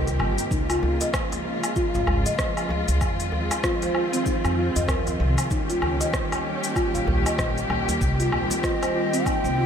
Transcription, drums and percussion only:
0.07 open hi-hat soft
0.07 djembe tone medium
0.07 shaker soft
0.20 low woodblock medium
0.38 open hi-hat medium
0.38 shaker medium
0.51 kick loud
0.51 shaker medium
0.70 open hi-hat soft
0.70 low woodblock medium
0.70 shaker soft
0.83 djembe tone medium
1.01 open hi-hat medium
1.01 djembe slap medium
1.01 shaker medium
1.14 kick loud
1.14 cross-stick loud
1.14 low woodblock medium
1.14 shaker medium
1.32 open hi-hat soft
1.32 djembe slap medium
1.32 shaker soft
1.64 open hi-hat medium
1.64 low woodblock medium
1.64 shaker medium
1.76 kick medium
1.76 shaker medium
1.95 djembe slap medium
1.95 djembe tone soft
1.95 shaker soft
2.07 djembe slap soft
2.07 djembe bass loud
2.07 low woodblock medium
2.26 open hi-hat soft
2.26 djembe tone medium
2.26 shaker medium
2.39 kick loud
2.39 cross-stick medium
2.39 shaker medium
2.57 open hi-hat soft
2.57 low woodblock medium
2.57 shaker soft
2.69 djembe slap soft
2.69 djembe tone medium
2.88 open hi-hat medium
2.88 shaker medium
3.01 kick loud
3.01 low woodblock medium
3.01 shaker medium
3.20 open hi-hat soft
3.20 shaker soft
3.32 djembe tone medium
3.51 open hi-hat medium
3.51 djembe slap medium
3.51 low woodblock medium
3.51 shaker medium
3.64 kick loud
3.64 cross-stick loud
3.64 shaker soft
3.82 open hi-hat soft
3.82 djembe slap medium
3.82 shaker soft
3.95 low woodblock medium
4.13 open hi-hat soft
4.13 shaker medium
4.26 kick medium
4.26 shaker medium
4.45 low woodblock medium
4.45 shaker soft
4.76 open hi-hat soft
4.76 djembe tone medium
4.76 shaker medium
4.88 kick loud
4.88 cross-stick medium
4.88 djembe bass medium
4.88 low woodblock medium
4.88 shaker medium
5.07 open hi-hat soft
5.07 djembe tone medium
5.07 shaker soft
5.38 open hi-hat medium
5.38 low woodblock medium
5.38 shaker medium
5.51 kick loud
5.51 shaker soft
5.70 open hi-hat soft
5.70 shaker soft
5.82 djembe tone medium
5.82 djembe bass medium
5.82 low woodblock medium
6.01 open hi-hat soft
6.01 djembe slap medium
6.01 shaker medium
6.13 kick medium
6.13 cross-stick medium
6.13 shaker medium
6.32 open hi-hat soft
6.32 djembe slap medium
6.32 low woodblock medium
6.32 shaker soft
6.64 open hi-hat soft
6.64 shaker medium
6.76 kick medium
6.76 low woodblock medium
6.76 shaker soft
6.94 open hi-hat soft
6.94 djembe slap soft
6.94 djembe tone soft
6.94 shaker soft
7.08 djembe slap soft
7.08 djembe bass medium
7.26 open hi-hat soft
7.26 djembe tone soft
7.26 low woodblock medium
7.26 shaker medium
7.39 kick loud
7.39 cross-stick medium
7.39 shaker medium
7.58 open hi-hat soft
7.58 shaker soft
7.70 djembe slap soft
7.70 djembe tone medium
7.70 low woodblock medium
7.89 open hi-hat medium
7.89 shaker medium
8.01 kick medium
8.01 shaker medium
8.20 open hi-hat soft
8.20 shaker soft
8.32 djembe tone medium
8.32 low woodblock medium
8.50 open hi-hat soft
8.50 djembe slap medium
8.50 shaker medium
8.63 kick loud
8.63 cross-stick medium
8.63 shaker medium
8.82 open hi-hat soft
8.82 djembe slap medium
8.82 low woodblock medium
8.82 shaker soft
9.13 open hi-hat soft
9.13 shaker medium
9.26 kick medium
9.26 low woodblock medium
9.26 shaker medium
9.45 shaker soft

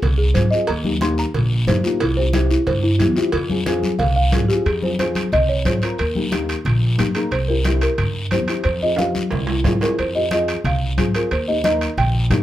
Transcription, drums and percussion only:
0.02 cowbell medium
0.02 high conga soft
0.02 low conga medium
0.02 long guiro medium
0.35 cowbell medium
0.35 high conga medium
0.35 short guiro medium
0.52 short guiro medium
0.67 cowbell loud
0.67 high conga soft
0.67 long guiro medium
0.84 high conga medium
1.01 cowbell medium
1.01 high conga medium
1.01 short guiro medium
1.18 short guiro medium
1.34 cowbell medium
1.34 high conga soft
1.34 low conga medium
1.34 long guiro medium
1.67 cowbell medium
1.67 high conga medium
1.67 low conga medium
1.67 low timbale medium
1.67 short guiro medium
1.84 short guiro medium
2.00 cowbell loud
2.00 high conga soft
2.00 long guiro medium
2.33 cowbell medium
2.33 high conga medium
2.33 short guiro medium
2.50 short guiro medium
2.67 cowbell medium
2.67 high conga soft
2.67 low conga medium
2.67 long guiro medium
3.00 cowbell medium
3.00 high conga medium
3.00 short guiro medium
3.17 short guiro medium
3.32 cowbell loud
3.32 high conga soft
3.32 low conga medium
3.32 long guiro medium
3.50 high conga medium
3.66 cowbell medium
3.66 high conga loud
3.66 short guiro medium
3.83 high conga medium
3.83 short guiro medium
3.99 cowbell medium
3.99 high conga soft
3.99 low conga medium
3.99 long guiro medium
4.32 cowbell medium
4.32 high conga medium
4.32 low timbale medium
4.32 short guiro medium
4.50 short guiro medium
4.66 high conga soft
4.66 high timbale medium
4.66 long guiro medium
4.82 high conga medium
4.99 high conga medium
4.99 high timbale medium
4.99 short guiro medium
5.15 high conga medium
5.15 high timbale medium
5.15 short guiro medium
5.32 high conga soft
5.32 low conga medium
5.32 high timbale medium
5.32 long guiro medium
5.65 high conga medium
5.65 high timbale medium
5.65 short guiro medium
5.82 high timbale medium
5.82 short guiro medium
5.98 high conga soft
5.98 high timbale medium
5.98 long guiro medium
6.15 high conga medium
6.32 high conga medium
6.32 high timbale medium
6.32 short guiro medium
6.49 high timbale medium
6.49 short guiro medium
6.65 high conga soft
6.65 low conga medium
6.65 high timbale medium
6.65 long guiro medium
6.98 high conga medium
6.98 high timbale medium
6.98 short guiro medium
7.15 high timbale medium
7.15 short guiro medium
7.32 high conga soft
7.32 high timbale medium
7.32 long guiro medium
7.64 high conga medium
7.64 high timbale medium
7.64 short guiro medium
7.81 high timbale medium
7.81 short guiro medium
7.98 high conga soft
7.98 low conga medium
7.98 high timbale medium
7.98 long guiro medium
8.31 high conga medium
8.31 high timbale medium
8.31 short guiro medium
8.48 high timbale medium
8.48 short guiro medium
8.64 high conga soft
8.64 high timbale medium
8.64 long guiro medium
8.96 high conga medium
8.96 high timbale medium
8.96 short guiro medium
9.15 high conga medium
9.15 short guiro medium
9.31 high conga soft
9.31 low conga medium
9.31 low timbale medium
9.31 long guiro medium
9.47 low timbale medium
9.64 high conga medium
9.64 low conga medium
9.64 low timbale medium
9.64 short guiro medium
9.81 low timbale loud
9.81 short guiro medium
9.98 high conga soft
9.98 high timbale medium
9.98 long guiro medium
10.31 high conga medium
10.31 high timbale medium
10.31 short guiro medium
10.48 high timbale medium
10.48 short guiro medium
10.64 high conga soft
10.64 low conga medium
10.64 high timbale medium
10.64 long guiro medium
10.98 high conga medium
10.98 high timbale medium
10.98 short guiro medium
11.15 high timbale medium
11.15 short guiro medium
11.31 high conga soft
11.31 high timbale medium
11.31 long guiro medium
11.64 high conga medium
11.64 high timbale medium
11.64 short guiro medium
11.81 high timbale medium
11.81 short guiro medium
11.98 high conga soft
11.98 low conga medium
11.98 high timbale medium
11.98 long guiro medium
12.30 high conga medium
12.30 low conga medium
12.30 high timbale medium
12.30 low timbale medium
12.30 short guiro medium

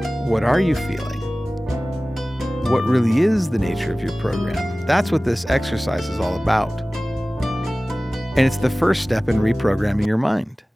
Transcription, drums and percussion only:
0.02 cross-stick medium
0.02 closed hi-hat soft
0.26 closed hi-hat soft
0.50 kick soft
0.50 closed hi-hat soft
0.73 kick medium
0.73 cross-stick medium
0.73 closed hi-hat medium
0.98 closed hi-hat soft
1.21 closed hi-hat soft
1.45 kick soft
1.45 closed hi-hat soft
1.68 kick medium
1.68 cross-stick medium
1.68 closed hi-hat medium
1.92 closed hi-hat soft
2.16 closed hi-hat soft
2.40 kick soft
2.40 cross-stick medium
2.40 closed hi-hat soft
2.63 kick medium
2.63 closed hi-hat medium
2.86 closed hi-hat soft
3.11 cross-stick medium
3.11 closed hi-hat soft
3.35 kick soft
3.35 closed hi-hat soft
3.58 kick medium
3.58 closed hi-hat medium
3.81 cross-stick medium
3.81 closed hi-hat soft
4.06 closed hi-hat soft
4.30 kick soft
4.30 closed hi-hat soft
4.53 kick medium
4.53 cross-stick medium
4.53 closed hi-hat medium
4.78 closed hi-hat soft
5.02 closed hi-hat soft
5.26 kick soft
5.26 closed hi-hat soft
5.50 kick medium
5.50 cross-stick medium
5.50 closed hi-hat medium
5.74 closed hi-hat soft
5.97 closed hi-hat soft
6.21 kick soft
6.21 cross-stick medium
6.21 closed hi-hat soft
6.45 kick medium
6.45 closed hi-hat medium
6.69 closed hi-hat soft
6.93 cross-stick medium
6.93 closed hi-hat soft
7.16 kick soft
7.16 closed hi-hat soft
7.40 kick medium
7.40 closed hi-hat medium
7.63 cross-stick medium
7.63 closed hi-hat soft
7.87 closed hi-hat soft
8.11 kick soft
8.11 closed hi-hat soft
8.35 kick medium
8.35 cross-stick medium
8.35 closed hi-hat medium
8.59 closed hi-hat soft
8.82 closed hi-hat soft
9.07 kick soft
9.07 closed hi-hat soft
9.30 kick medium
9.30 cross-stick medium
9.30 closed hi-hat medium
9.54 closed hi-hat soft
9.77 closed hi-hat soft
10.01 cross-stick medium
10.01 closed hi-hat soft

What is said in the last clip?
What are you feeling? What really is the nature of your program? That's what this exercise is all about. And it's the first step in reprogramming your mind.